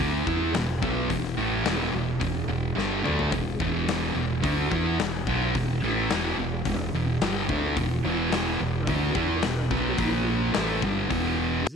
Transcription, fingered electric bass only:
0.00 0.25 D2 medium
0.27 0.53 E2 medium
0.54 0.81 E1 medium
0.82 1.08 B1 medium
1.11 1.37 E1 medium
1.37 1.64 A1 medium
1.65 1.91 E1 medium
1.94 2.19 E1 medium
2.21 2.47 E1 medium
2.48 2.74 E1 medium
2.76 3.02 G1 medium
3.04 3.30 D2 medium
3.32 3.58 E1 medium
3.60 4.12 E1 medium
4.15 4.41 E1 medium
4.44 4.69 D2 medium
4.72 4.97 E2 medium
4.98 5.24 E1 medium
5.27 5.53 B1 medium
5.55 5.80 E1 medium
5.82 6.08 A1 medium
6.11 6.37 E1 loud
6.38 6.63 E1 medium
6.66 6.91 E1 medium
6.93 7.19 E1 medium
7.21 7.47 G1 medium
7.49 7.75 D2 medium
7.77 8.03 E1 medium
8.04 8.56 E1 medium
8.60 8.86 E1 medium
8.87 9.13 D2 medium
9.15 9.42 E2 medium
9.44 9.70 E1 medium
9.71 9.97 B1 medium
9.98 10.51 A#1 medium
10.56 10.81 A1 medium
10.83 11.09 G1 medium
11.11 11.63 E1 medium

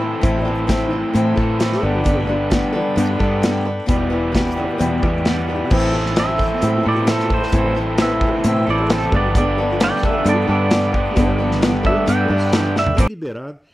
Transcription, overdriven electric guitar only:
0.00 0.22 A2 medium
0.00 0.22 E3 medium
0.00 0.23 C4 medium
0.00 0.23 E4 medium
0.00 0.26 A4 medium
0.23 1.36 A2 loud
0.23 1.37 E3 medium
0.23 1.37 C4 loud
0.23 1.37 E4 loud
0.23 1.36 A4 loud
1.37 1.59 A2 medium
1.37 1.60 E3 medium
1.37 1.60 C4 medium
1.37 1.60 E4 medium
1.37 1.59 A4 medium
1.60 1.82 A2 medium
1.60 1.83 E3 medium
1.60 1.83 C4 medium
1.60 1.83 E4 medium
1.60 1.84 A4 medium
1.83 2.96 G2 medium
1.83 2.96 D3 medium
1.83 2.98 G3 medium
1.83 2.98 B3 loud
1.83 2.97 D4 medium
1.83 2.99 G4 loud
2.97 3.19 G2 medium
2.97 3.19 D3 medium
2.97 3.19 G3 medium
2.97 3.20 B3 medium
2.97 3.19 D4 medium
2.97 3.18 G4 medium
3.19 3.66 G2 medium
3.19 3.65 D3 medium
3.19 3.65 G3 medium
3.19 3.65 B3 medium
3.19 3.65 D4 medium
3.19 3.64 G4 medium
3.89 5.01 E2 loud
3.89 5.02 B2 medium
3.89 5.02 E3 loud
3.89 5.02 G3 loud
3.89 5.03 B3 medium
3.89 5.02 G4 loud
5.03 5.24 E2 medium
5.03 5.24 B2 medium
5.03 5.25 E3 medium
5.03 5.25 G3 medium
5.03 5.25 B3 medium
5.03 5.24 G4 medium
5.25 5.70 E2 medium
5.25 5.70 B2 medium
5.25 5.70 E3 medium
5.25 5.71 G3 medium
5.25 5.71 B3 medium
5.25 5.71 G4 medium
5.71 6.84 A2 medium
5.71 6.84 E3 loud
5.71 6.85 C4 medium
5.71 6.84 E4 loud
5.71 6.84 A4 loud
6.85 7.06 A2 medium
6.85 7.07 E3 medium
6.85 7.07 C4 medium
6.85 7.07 E4 medium
6.85 7.10 A4 medium
7.07 7.52 A2 medium
7.07 7.52 E3 medium
7.07 7.53 C4 medium
7.07 7.53 E4 medium
7.07 7.55 A4 medium
7.53 8.65 A2 medium
7.53 8.66 E3 loud
7.53 8.66 C4 loud
7.53 8.66 E4 loud
7.53 8.66 A4 loud
8.67 8.88 A2 medium
8.67 8.89 E3 medium
8.67 8.89 C4 medium
8.67 8.89 E4 medium
8.67 8.92 A4 medium
8.90 9.11 A2 medium
8.90 9.12 E3 medium
8.90 9.12 C4 medium
8.90 9.12 E4 medium
8.90 9.14 A4 medium
9.12 10.25 G2 medium
9.12 10.25 D3 loud
9.12 10.26 G3 medium
9.12 10.27 B3 loud
9.12 10.27 D4 medium
9.12 10.28 G4 loud
10.25 10.47 G2 medium
10.25 10.48 D3 medium
10.25 10.48 G3 medium
10.25 10.48 B3 medium
10.25 10.48 D4 medium
10.25 10.47 G4 medium
10.48 10.92 G2 medium
10.48 10.93 D3 medium
10.48 10.94 G3 medium
10.48 10.93 B3 medium
10.48 10.93 D4 medium
10.48 10.93 G4 medium
10.93 12.05 G2 medium
10.93 12.06 D3 medium
10.93 12.07 G3 loud
10.93 12.07 B3 medium
10.93 12.07 D4 medium
10.93 12.07 G4 medium
12.07 12.29 G2 medium
12.07 12.29 D3 medium
12.07 12.29 G3 medium
12.07 12.30 B3 medium
12.07 12.29 D4 medium
12.07 12.29 G4 medium
12.30 12.76 G2 medium
12.30 12.76 D3 medium
12.30 12.75 G3 medium
12.30 12.75 B3 medium
12.30 12.75 D4 medium
12.30 12.74 G4 medium
12.97 13.08 A2 medium
12.97 13.08 E3 medium
12.97 13.08 C4 loud
12.97 13.08 E4 loud
12.97 13.08 A4 loud

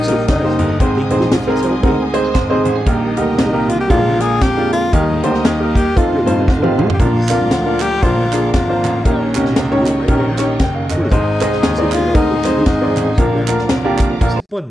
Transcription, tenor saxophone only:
0.00 0.27 D#4 medium
0.28 0.76 D#4 medium
0.80 1.28 C4 medium
2.87 3.71 D#4 medium
3.69 3.80 F4 loud
3.80 3.90 G4 medium
3.90 4.22 F4 loud
4.21 4.44 G#4 loud
4.42 4.72 G4 loud
4.73 4.95 F4 loud
4.94 5.24 D#4 medium
5.24 5.77 D#4 medium
5.76 5.98 G4 medium
5.97 6.48 F4 medium
6.93 7.02 G4 medium
7.00 7.83 F4 medium
7.81 8.04 G4 loud
8.02 8.53 F4 medium
8.53 9.06 F4 medium
9.05 9.57 C#4 medium
11.12 11.95 D#4 medium
11.94 12.16 F4 medium
12.15 12.66 D#4 medium
12.67 13.20 D#4 medium
13.19 13.70 A#3 medium

